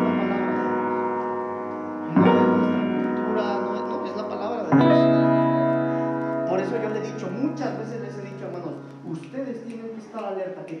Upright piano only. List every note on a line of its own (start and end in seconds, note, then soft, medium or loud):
0.00 2.14 G#2 medium
0.00 2.16 F#3 medium
0.00 2.17 B3 medium
0.00 2.19 A#4 medium
2.16 4.75 G#2 medium
2.16 4.77 F#3 medium
2.22 4.76 B3 medium
2.22 4.80 A#4 loud
4.72 8.22 C#3 medium
4.78 8.28 B3 medium
4.84 8.34 E4 medium
4.90 8.40 D#5 medium